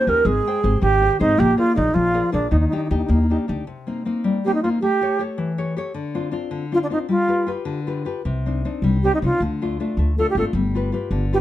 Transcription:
Already playing: C5
0.07 D#2 C#4 D#4 G4 A#4
0.25 G#1 G#3 G#4
0.47 G#4 C5 G5
0.63 G#1 G4 G#4 C5
0.82 G#1 D#3 G4
1.02 G4 G#4 C5
1.20 G#1 D#4 G4 G#4 C5
1.37 A#1 A#3 G4
1.57 F4 G#4 A#4 D5
1.75 A#1 D#4 G#4 A#4 D5
1.94 A#1 F3 F4
2.14 G#4 A#4 D5
2.32 A#1 D4 G#4 A#4 D5
2.51 D#2 D#3 D#4
2.60 D#4
2.68 D#4
2.72 D4 D#4 G4
2.84 D#4
2.90 D#2 D4 D#4 G4
2.97 D#4
3.04 D#4
3.08 D#2 A#3
3.13 D#4
3.22 D#4
3.29 D4 D#4 G4
3.48 D2 D4 D#4 G4
3.67 C3
3.87 A#3 C4 D#4
4.05 A#3 C4 D#4
4.24 G3
4.45 A#3 C4 D#4 G4
4.54 D#4
4.63 A#3 C4 D#4 F4
4.81 A3 G4
5.01 G4 A4 C#5
5.19 G4 A4 C#5
5.38 E3
5.58 G4 A4 C#5
5.77 G4 A4 C#5
5.94 D3
6.15 C4 D4 F4
6.31 C4 D4 F4
6.51 D3
6.72 C4 D4 F4
6.83 D4
6.90 C4 D4 D#4 F4
7.09 G3 F4
7.28 F4 G4 B4
7.47 F4 G4 B4
7.65 D3
7.87 F4 G4 B4
8.05 F4 G4 B4
8.25 C2 C3
8.46 C4 D4 D#4
8.65 C4 D4 D#4
8.82 C2 G3
9.03 C4 D4 D#4 G4
9.15 D#4
9.22 C2 C4 D4 D#4 F4
9.40 D2 D3
9.62 A3 D4 F4
9.80 A3 D4 F4
9.97 D2 A3
10.18 A3 D4 F4 A4
10.30 G4
10.35 G#1 A3 D4 F4 A4
10.53 G1 G3
10.75 F4 G4 B4
10.92 F4 G4 B4
11.11 G1 D3
11.33 F4 G4 B4

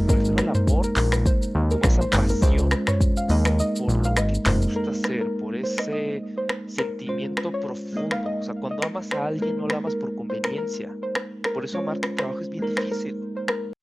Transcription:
Already playing: F1 G#3 A#3 D#4 A#4
0.08 G#1 G#3 A#3 D#4 A#4, kick, shaker
0.25 shaker
0.38 finger snap, cross-stick, shaker
0.55 C5, mid tom, shaker
0.67 kick, shaker
0.83 A#4, shaker
0.96 A#1 A#4, clap, open hi-hat, shaker
1.12 finger snap, cross-stick, shaker
1.26 C5, kick, shaker
1.42 shaker
1.55 D#2
1.71 A#4, shaker
1.83 A#1, finger snap, kick, cross-stick, shaker
2.01 C5, shaker
2.12 G#1 G#3 A#3 D#4 A#4, finger snap, cross-stick, clap, mid tom, open hi-hat, shaker
2.29 A#4, shaker
2.41 C#2 G#3 C#4 F4 C5, kick, shaker
2.58 shaker
2.71 finger snap, cross-stick, shaker
2.87 C#5, finger snap, cross-stick, mid tom, shaker
3.01 kick, shaker
3.17 F5, shaker
3.28 D#2 G#3 A#3 D#4 A#4 D#5, open hi-hat, shaker
3.45 finger snap, cross-stick, shaker
3.59 D#5, shaker
3.76 shaker
3.88 A#1, shaker
4.04 F5, shaker
4.17 G#1 D#5, finger snap, cross-stick, shaker
4.34 shaker
4.45 F1 G#3 A#3 D#4 A#4 C5, finger snap, cross-stick, clap, mid tom, open hi-hat, shaker
4.62 shaker
4.73 G#3 A#3 D#4 A#4
4.78 A4
4.84 A#4
5.04 finger snap, cross-stick
5.21 A#4
5.63 C5
5.78 D#5, finger snap, cross-stick
5.92 D#5
6.38 C5
6.49 finger snap, cross-stick
6.78 A#4, finger snap, cross-stick
7.07 G#3 C#4 F4 C5
7.37 finger snap, cross-stick
7.54 C#5
7.93 G#3 A#3 D#4
7.97 A#4 D#5
8.11 F5, finger snap, cross-stick
8.26 D#5
8.71 D#5
8.82 finger snap, cross-stick
9.11 C5, finger snap, cross-stick
9.39 G#3 A#3 D#4 A#4
9.44 A#4
9.70 finger snap, cross-stick
9.87 A#4
10.30 C5
10.44 A#4, finger snap, cross-stick
10.58 A#4
11.03 C5
11.15 finger snap, cross-stick
11.44 A#4, finger snap, cross-stick
11.73 G#3 C#4 F4 C5 C#5
12.03 finger snap, cross-stick
12.18 C5, finger snap, cross-stick
12.59 G#3 A#3 D#4 A#4
12.64 A#4
12.77 C5, finger snap, cross-stick
12.91 A#4
13.37 C5
13.48 A#4, finger snap, cross-stick

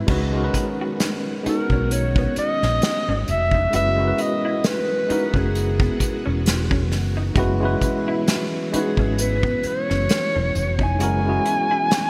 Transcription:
Already playing: C4 E4 B4
0.07 C#2 D#3 G#3 B3 C#4 D#4 F#4, kick, crash
0.11 B4
0.33 G#3 C#4 D#4 F#4
0.37 A#4
0.44 B4
0.54 muted clean electric guitar stroke, kick, closed hi-hat
0.81 F#4
1.00 muted clean electric guitar stroke, snare, closed hi-hat
1.43 G#3 C#4 D#4 F#4, muted fretless electric bass stroke, closed hi-hat
1.47 B3 A#4
1.70 B1 C#4, kick
1.89 C#4 C#5, closed hi-hat
2.16 B3, kick
2.36 D#5, muted fretless electric bass stroke, muted clean electric guitar stroke, closed hi-hat
2.62 A#1 C#4, snare
2.82 snare, closed hi-hat
3.08 G#1 C#4
3.28 F1 E5, muted clean electric guitar stroke, closed hi-hat
3.51 D#4, kick
3.71 F#1 E3 G#3 C#4 E4 F#4, closed hi-hat
3.75 B4 E5
3.96 G#3 C#4 E4 F#4
4.01 A#4
4.08 B4
4.18 D#5, muted clean electric guitar stroke, closed hi-hat
4.45 E4
4.64 B4, muted clean electric guitar stroke, snare, closed hi-hat
5.07 G#3 C#4 D#4 E4, muted fretless electric bass stroke, closed hi-hat
5.11 F#4 A#4
5.34 F#1 C#4, kick
5.38 G#4
5.55 closed hi-hat
5.80 B3, kick
6.00 muted clean electric guitar stroke, muted fretless electric bass stroke, kick, closed hi-hat
6.26 E1 C#4
6.46 snare, closed hi-hat
6.71 C#4, kick
6.91 F#1, muted clean electric guitar stroke, snare, open hi-hat
7.17 D#4
7.35 F#1 G#3 C#4 E4 F#4, kick, closed hi-hat
7.39 B4
7.60 G#3 C#4 E4 F#4
7.65 B4
7.81 muted clean electric guitar stroke, kick, closed hi-hat
8.08 E4
8.28 muted clean electric guitar stroke, snare, closed hi-hat
8.71 G#3 C#4 D#4 E4 F#4 G#4, muted fretless electric bass stroke, closed hi-hat
8.76 B4
8.97 G#1 C#4, kick
9.18 B4, closed hi-hat
9.43 B3, kick
9.63 C#5, muted clean electric guitar stroke, muted fretless electric bass stroke, closed hi-hat
9.90 F#1 C#4, snare
10.09 snare, closed hi-hat
10.36 E1 C#4
10.55 F1, muted clean electric guitar stroke, closed hi-hat
10.79 D#4, kick
10.83 G#5
10.99 F#1 G#3 C#4 E4 F#4, closed hi-hat
11.03 A#4
11.25 G#3 C#4 E4 F#4
11.29 G#4
11.45 muted clean electric guitar stroke, closed hi-hat
11.71 E4
11.91 muted clean electric guitar stroke, snare, closed hi-hat

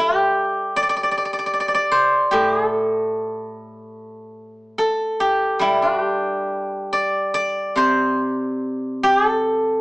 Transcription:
Already playing: G3 A4
0.00 G4
0.76 D5
0.83 D5
0.89 D5
0.96 D5
1.03 D5
1.11 D5
1.18 D5
1.25 D5
1.33 D5
1.39 D5
1.46 D5
1.53 D5
1.60 D5
1.68 D5
1.74 D5
1.92 C5
2.31 A2 G4
2.53 G#4
2.66 A4
4.78 A4
5.20 G4
5.59 G3 E4
5.82 D4
6.01 G4
6.93 D5
7.34 D5
7.76 C3 C5
9.03 G4
9.26 A4

